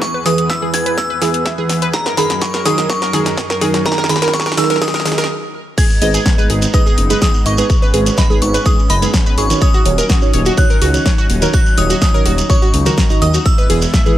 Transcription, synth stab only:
0.26 E3 E4 G#4 B4
0.62 E3 E4 G#4 B4
1.22 E3 E4 G#4 B4
1.58 E3 E4 G#4 B4
2.17 D#3 D#4 G#4 A#4
2.66 D#3 D#4 G#4 A#4
3.14 D#3 D#4 G#4 A#4
3.62 D#3 D#4 G#4 A#4
3.86 D#3 D#4 G#4 A#4
4.10 D#3 D#4 G#4 A#4
4.34 D#3 D#4 G#4 A#4
4.58 D#3 D#4 G#4 A#4
4.82 D#3 D#4 G#4 A#4
5.06 D#3 D#4 G#4 A#4
6.02 G#3 D#4 G#4 B4
6.38 G#3 D#4 G#4 B4
6.74 G#3 D#4 G#4 B4
7.10 G#3 D#4 G#4 B4
7.58 G#3 D#4 G#4 B4
7.94 G#3 D#4 G#4 B4
8.30 G#3 D#4 G#4 B4
8.66 G#3 D#4 G#4 B4
9.02 G#3 D#4 G#4 B4
9.50 D#3 D#4 F#4 C#5
9.86 D#3 D#4 F#4 C#5
10.22 D#3 D#4 F#4 C#5
10.58 D#3 D#4 F#4 C#5
10.94 D#3 D#4 F#4 C#5
11.42 D#3 D#4 F#4 C#5
11.78 D#3 D#4 F#4 C#5
12.14 D#3 D#4 F#4 C#5
12.50 D#3 D#4 F#4 C#5
12.86 D#3 D#4 F#4 A#4
13.10 D#3 D#4 F#4 D#5
13.70 E3 E4 G#4 B4
14.06 E3 E4 G#4 B4

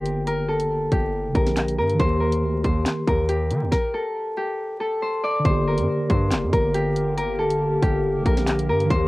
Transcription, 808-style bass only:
Already playing: G1
0.92 G1
1.25 F1
1.35 A#1
1.78 G2
2.00 D#2
2.43 D2
2.64 D#2
3.08 D#2
3.51 D#3
3.62 D#2
5.45 G1
5.78 G2
6.10 G2
6.31 F1
6.43 G2
6.53 G1
7.82 G1
8.15 F1
8.25 A#1
8.69 G2
8.90 D#2

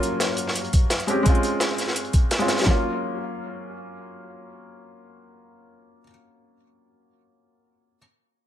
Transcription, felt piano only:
Already playing: F3 F#3 A#3 C#4 F4 F#4
1.07 G#3 C4 C#4 G4
1.23 G#3 C4
1.27 C#4 F4
2.38 G#3 C4 C#4 F4
2.61 F#3 A#3
2.68 C#4 F4

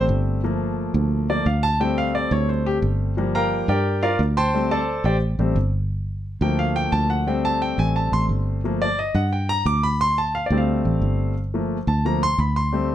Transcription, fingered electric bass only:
0.09 G1
0.94 D2
1.46 D2
2.31 D2
2.82 G1
3.68 G2
4.19 D2
5.04 A1
5.39 A1
5.56 G1
6.41 D2
6.93 D2
7.78 A1
8.12 A1
8.29 G1
9.15 G2
9.65 D2
10.50 D2
10.85 A1
11.02 G1
11.87 D2
12.38 D2

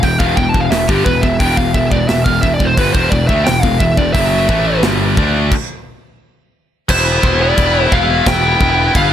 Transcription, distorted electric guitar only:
0.03 E2 B2
0.20 E2 B2
0.38 E2 B2
0.54 E2 B2
0.72 E2 B2
0.89 G2 D3
1.07 E2 B2
1.23 E2 B2
1.40 E2 B2
1.58 E2 B2
1.76 E2 B2
1.92 E2 B2
2.10 E2 B2
2.27 E2 B2
2.44 E2 B2
2.62 E2 B2
2.78 G2 D3
2.95 E2 B2
3.13 E2 B2
3.29 D3 A3
3.46 E2 B2
3.64 E2 B2
3.81 E2 B2
3.98 E2 B2
4.15 F#2 C#3 F#3
4.49 A2 E3 A3
4.83 G2 D3 G3
5.18 D3 A3 D4
6.89 B3 E4
6.96 B3 E4
7.04 B3 E4
7.12 B3 E4
7.20 B3 E4
7.27 B3 E4
7.35 B3 E4
7.42 B3 E4
7.50 B3 E4
7.56 B3 E4
7.65 B3 E4
7.73 B3 E4
7.80 B3 E4
7.87 B3 E4
7.95 B3 E4
8.03 B3 E4
8.10 B3 E4
8.18 B3 E4
8.26 B3 E4
8.33 B3 E4
8.42 B3 E4
8.48 B3 E4
8.56 B3 E4
8.64 B3 E4
8.71 B3 E4
8.78 B3 E4
8.86 B3 E4
8.93 B3 E4
9.02 B3 E4

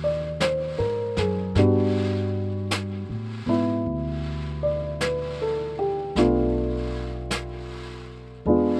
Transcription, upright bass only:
Already playing: D#2
0.79 G#2
1.17 F#2
1.55 G2
3.09 A2
3.46 G#2
3.86 D2
6.15 B1
8.46 E2

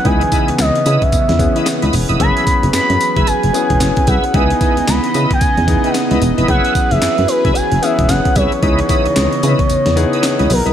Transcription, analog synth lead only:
0.06 G#5
0.60 D#5
1.02 E5
2.20 B5
2.74 B5
3.27 G#5
4.08 F#5
4.34 G#5
4.89 B5
5.33 G#5
5.94 F#5
6.48 F#5
6.91 E5
7.28 B4
7.54 G#5
7.82 E5
8.09 F#5
8.36 C#5
10.52 A#4

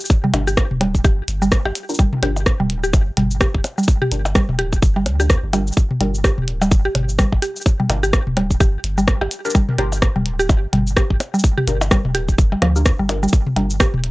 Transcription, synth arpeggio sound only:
0.24 G3
0.47 G4
0.81 G3
1.04 G4
1.42 G3
1.65 G4
1.99 G3
2.23 G4
2.60 G3
2.84 G4
3.17 G3
3.41 G4
3.78 G3
4.02 G4
4.35 G3
4.59 G4
4.96 G3
5.20 G4
5.53 G3
6.01 G3
6.24 G4
6.62 G3
6.85 G4
7.19 G3
7.42 G4
7.80 G3
8.03 G4
8.37 G3
8.60 G4
8.98 G3
9.21 G4
9.55 G3
9.78 G4
10.16 G3
10.39 G4
10.73 G3
10.96 G4
11.34 G3
11.58 G4
11.91 G3
12.15 G4
12.52 G3
12.62 F3
12.99 G3
13.23 G3
13.56 G3
13.80 G4

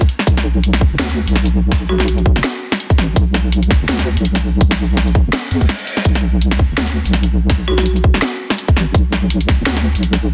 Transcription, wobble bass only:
0.27 B1
0.91 F#1
0.99 D2
1.27 B1
2.36 F#1
2.98 A1
3.16 B1
3.81 F#1
3.89 D2
4.17 B1
5.25 F#1
5.51 E2
5.61 C#2
6.05 B1
6.69 F#1
6.77 D2
7.06 B1
8.14 F#1
8.76 A1
8.94 B1
9.59 F#1
9.67 D2
9.95 B1

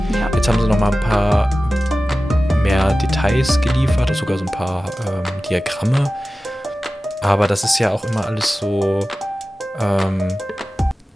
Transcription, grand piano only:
Already playing: G5
0.14 C5
0.33 D5
0.72 D#5
0.92 C5
1.32 G5
1.71 C5
1.91 D5
2.31 D#5
2.50 D5
2.90 G5
3.29 C5
3.49 D5
3.88 D#5
4.08 C5
4.47 G5
4.87 C5
5.07 D5
5.46 D#5
5.66 D5
6.06 G5
6.45 C5
6.65 D5
7.04 D#5
7.24 C5
7.63 G5
8.03 C5
8.22 D5
8.62 D#5
8.81 D5
9.21 G5
9.60 C5
9.80 D5
10.20 D#5
10.40 C5
10.79 G5

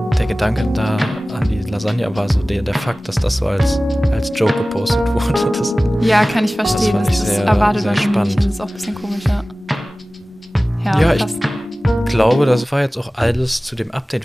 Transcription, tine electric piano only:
Already playing: F#3 G#3 F#4 G#4
0.56 F#3 A#3 C4
3.60 F3 B3 C#4 D#4 C#5
4.46 A#3 A#4
4.91 A#3 A#4
5.34 F3 G#3 B3 D#4 G#4
6.65 F#3 F#4
7.08 F#3 C#4 F4
10.99 G#3 D4 F4
11.87 A#3 A#4
12.30 G#3 D4 F4

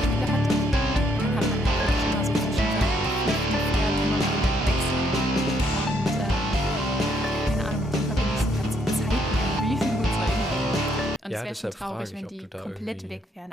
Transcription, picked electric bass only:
0.03 D1
0.26 D1
0.49 D1
0.73 C2
0.95 D1
1.19 D1
1.41 D1
1.65 F1
1.89 D1
2.12 D1
2.36 D1
2.58 A1
2.81 G1
3.05 C2
3.28 D1
3.74 G1
4.20 D1
4.43 C2
4.67 F1
5.13 C2
5.60 D1
5.84 D1
6.07 D1
6.30 A1
6.53 G1
6.78 C2
7.01 D1
7.47 D1
7.70 D1
7.93 D1
8.17 C2
8.40 D1
8.63 D1
8.87 D1
9.10 F1
9.34 D1
9.57 D1
9.80 D1
10.04 A1
10.27 G1
10.50 C2
10.75 D1

